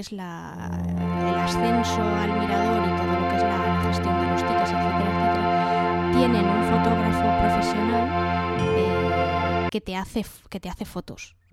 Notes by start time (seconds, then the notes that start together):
0.49 F2
1.00 C4 F4 A4 F5
1.51 F2
2.01 C4 F4 A4 F5
2.53 F2
3.01 C4 F4 A4 F5
3.53 F2
4.02 C4 F4 A4 F5
4.53 F2
5.02 C4 F4 A4 F5
5.52 F2
6.01 C4 F4 A4 F5
6.52 F2
7.02 C4 F4 A4 F5
7.54 F2
8.06 C4 F4 A4 F5
8.40 F2
8.44 C4
8.49 F4
8.54 F4 A4
8.58 F1 F2 C4 A4 C5 F5, triangle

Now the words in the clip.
es la, el ascenso al mirador y todo lo que es la, gestión de los tickets, etcétera, etcétera, tienen un fotógrafo profesional eh, que, te hace, que te hace fotos.